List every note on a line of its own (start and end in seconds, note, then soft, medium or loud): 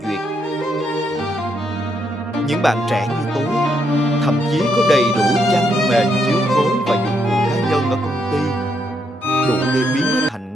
0.04 1.20 D#3 medium
0.04 1.15 G4 medium
0.04 0.24 G4 medium
0.04 0.26 G5 medium
0.23 0.42 G#4 medium
0.23 0.45 G#5 medium
0.42 0.62 A#4 medium
0.42 0.62 A#5 medium
0.60 0.81 C5 medium
0.60 0.70 C6 medium
0.80 1.20 A#4 medium
0.80 1.17 A#5 medium
1.18 2.33 G2 medium
1.18 3.43 A#3 medium
1.18 1.39 G4 medium
1.18 1.40 G5 medium
1.37 1.57 F4 medium
1.37 1.57 F5 medium
1.57 2.13 D#4 medium
1.57 2.14 D#5 medium
2.33 3.48 A#2 medium
2.33 2.41 D4 medium
2.33 2.41 D5 medium
2.52 2.60 D#4 medium
2.52 2.60 D#5 medium
2.71 2.89 F4 medium
2.71 2.91 F5 medium
2.89 2.97 G#4 medium
2.89 3.10 G#5 medium
3.08 3.17 G4 medium
3.08 3.30 G5 medium
3.28 3.46 D#4 medium
3.28 3.47 D#5 medium
3.46 4.60 D3 medium
3.46 4.56 A#3 medium
3.46 3.67 F4 loud
3.46 3.66 F5 medium
3.65 3.84 D#4 medium
3.65 3.85 D#5 medium
3.83 4.40 D4 medium
3.83 4.39 D5 medium
4.40 4.61 A#4 medium
4.40 4.48 A#5 medium
4.59 5.74 B2 medium
4.59 6.82 G3 medium
4.59 5.15 D5 loud
4.59 5.18 D6 loud
5.16 5.37 G5 loud
5.16 5.37 G6 medium
5.35 5.72 F5 loud
5.35 5.71 F6 medium
5.72 6.85 C3 medium
5.72 5.93 D#5 loud
5.72 5.80 D#6 medium
5.92 6.10 F5 loud
5.92 6.10 F6 medium
6.10 6.31 D#5 loud
6.10 6.29 D#6 medium
6.29 6.48 D5 loud
6.29 6.49 D6 medium
6.48 6.67 C5 loud
6.48 6.67 C6 medium
6.86 7.64 A#2 medium
6.86 7.65 G3 medium
6.86 6.94 F4 loud
6.86 7.07 F5 medium
7.05 7.13 G4 medium
7.05 7.26 G5 medium
7.24 7.46 G#4 medium
7.24 7.43 G#5 medium
7.44 7.63 A#4 medium
7.44 7.65 A#5 medium
7.63 8.05 G#2 medium
7.63 8.05 C4 medium
7.63 7.85 G4 medium
7.63 7.83 G5 medium
7.83 8.05 F4 medium
7.83 8.03 F5 medium
8.03 9.03 G2 medium
8.03 9.03 B3 medium
8.03 8.83 G4 medium
8.03 8.82 G5 medium
9.23 10.02 C3 medium
9.23 9.64 D#4 medium
9.23 9.62 G4 medium
9.23 9.44 D#6 loud
9.42 9.63 F6 medium
9.61 10.00 C4 medium
9.61 9.99 D#4 medium
9.61 9.83 G6 loud
9.81 9.99 G#6 loud
10.00 10.29 D#3 medium
10.00 10.29 C4 medium
10.00 10.29 D#4 medium
10.00 10.29 G6 loud